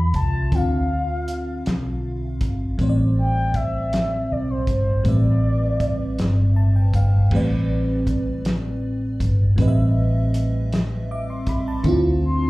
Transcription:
Already playing: E2 D3 C4 F4 E5 B5
0.14 C2 A5, kick, closed hi-hat
0.52 D2 D3 C4 F4 F5, kick, closed hi-hat
0.57 F5
1.28 closed hi-hat
1.66 B1, snare, closed hi-hat
2.41 G1, kick, closed hi-hat
2.78 A1 A2 G3 C4 C5, kick, closed hi-hat
2.83 C#5
2.89 D5
3.19 G5
3.54 E5, kick, closed hi-hat
3.93 snare, closed hi-hat
4.32 B1 D5
4.50 C5
4.67 G1 C5, kick, closed hi-hat
5.03 A1 A2 G3 C4, kick, closed hi-hat
5.07 B4 D5 E5
5.80 kick, closed hi-hat
6.19 G1, snare, closed hi-hat
6.56 A5
6.76 G5
6.94 G1 F5, kick, closed hi-hat
7.31 A1 A2 G3 C4 B4, kick, crash
7.36 D5
8.07 kick, closed hi-hat
8.45 snare, closed hi-hat
9.20 G1, kick, closed hi-hat
9.56 A1 A2 G3 C4, kick, closed hi-hat
9.60 B4 D#5
9.68 E5
10.34 closed hi-hat
10.73 snare, closed hi-hat
11.11 E5 D6
11.30 C6
11.47 B5, kick, closed hi-hat
11.68 A5
11.83 D2 D3 C4 E4, kick, closed hi-hat
11.89 F4
12.25 C6

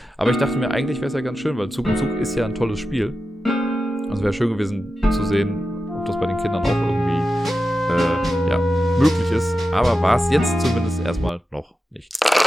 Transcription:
0.26 C3 A#3 D#4 F#4
1.85 F3 A3 D#4
1.90 F#4
3.45 A#3 C#4 G#4
3.50 C5
5.03 F3 A3 D#4
5.89 F4
6.63 A#1 C#4, brush sweep, snare
6.68 G#4
7.45 C5, snare, hi-hat pedal
7.97 C#4 G#4, snare
8.23 F2, brush sweep, snare
8.31 B4
9.04 snare, hi-hat pedal
9.09 A#4
9.58 snare
9.82 F2, brush sweep, snare
9.92 G#4
10.37 F3 B3 D#4
10.42 F4 G#4
10.64 snare, hi-hat pedal
11.15 C2
11.23 G#4

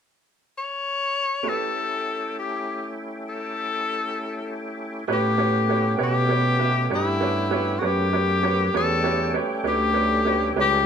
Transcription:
0.58 C#5
1.43 A3 C#4 E4 G4 B4 C#5
1.48 A4
2.39 G4
3.29 A4
5.07 A2 A3 B3 C#4 G4 B4 C#5
5.13 G4
5.38 G4 B4 C#5
5.69 G4 B4 C#5
5.98 B2 G4 B4 C#5
6.04 G4
6.28 G4 B4 C#5
6.59 G4 B4 E5
6.90 G2 G4 B4 C#5
6.95 E4
7.21 G4 B4 C#5
7.51 G4 B4 C#5
7.79 F#2 F#4 G4 B4 C#5
7.87 G4
8.13 G4 B4 C#5
8.43 G4 B4 C#5
8.74 E2 G3 A3 C#4 G4 A4 B4 C#5
9.04 G4 B4 C#5
9.34 G4 B4 C#5
9.64 D2 G4 B4 C#5
9.68 G4
9.93 G4 B4 C#5
10.25 G4 B4 C#5
10.55 C#2 G4 B4 C#5
10.61 G4

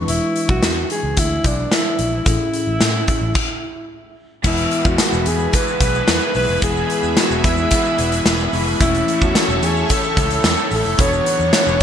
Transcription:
Already playing: E3 G#3 D4 E4 B4 C#6
0.08 E1 E4, closed hi-hat
0.36 closed hi-hat
0.49 B1 F#4, kick
0.62 E2, snare, closed hi-hat
0.90 G#4, closed hi-hat
1.03 C#2
1.17 D2 E4, kick, closed hi-hat
1.44 B1 D4, kick, closed hi-hat
1.72 E4, snare, closed hi-hat
1.99 A#1, closed hi-hat
2.25 A1 A2 C#4 E4 G#4 A4, kick, closed hi-hat
2.53 closed hi-hat
2.67 A1
2.81 A2, snare, closed hi-hat
3.08 kick, closed hi-hat
3.21 A1
3.35 kick, crash
4.43 E1 E2 B2 E3 G#3 B3 E4 G#4 B4 E5 B5, kick, crash, shaker
4.58 closed hi-hat, shaker
4.71 closed hi-hat
4.85 E2 F#4, kick, shaker
4.98 snare, closed hi-hat, tambourine, shaker
5.13 E1, shaker
5.26 E2 G#4, closed hi-hat, shaker
5.39 shaker
5.52 E2 B2 E3 B4, kick, closed hi-hat, shaker
5.67 shaker
5.80 B1, kick, closed hi-hat, shaker
5.95 shaker
6.07 E2 G#3 B3 E4 B4, snare, closed hi-hat, tambourine, shaker
6.21 shaker
6.34 B1 B4, open hi-hat, shaker
6.48 F1, shaker
6.61 E1 E2 B2 E3 G#3 B3 E4 G#4 B4, kick, closed hi-hat, shaker
6.77 shaker
6.90 closed hi-hat
7.03 E2, shaker
7.17 F#4, snare, closed hi-hat, tambourine, shaker
7.30 E1, shaker
7.44 E2 E4, kick, closed hi-hat, shaker
7.57 shaker
7.71 E2 B2 E3, kick, closed hi-hat, shaker
7.85 shaker
7.98 E1, closed hi-hat, shaker
8.12 closed hi-hat, shaker
8.26 E1, snare, closed hi-hat, tambourine, shaker
8.39 shaker
8.52 F1 B2 E3 G#3 B3 E4 B4, open hi-hat, shaker
8.67 shaker
8.78 E1 A2 E3 A3 C#4 E4 A4 C#5 C#6, kick, closed hi-hat, shaker
8.82 A3
8.95 closed hi-hat, shaker
9.08 closed hi-hat
9.22 E2 F#4, kick, shaker
9.35 snare, closed hi-hat, tambourine, shaker
9.48 E1, shaker
9.62 E2 G#4, closed hi-hat, shaker
9.76 shaker
9.89 A2 E3 A3 A4, kick, closed hi-hat, shaker
10.03 shaker
10.17 C#2, kick, closed hi-hat, shaker
10.30 closed hi-hat, shaker
10.44 E2, snare, closed hi-hat, tambourine, shaker
10.57 shaker
10.71 A1 A4, open hi-hat, shaker
10.85 F1, shaker
10.98 E1 B2 E3 F#3 B3 D4 F#4 B4 C#5 F#5 C#6, kick, closed hi-hat, shaker
11.13 shaker
11.26 closed hi-hat
11.39 E2, shaker
11.53 B2 F#3 B3, snare, closed hi-hat, tambourine, shaker
11.67 E1, shaker

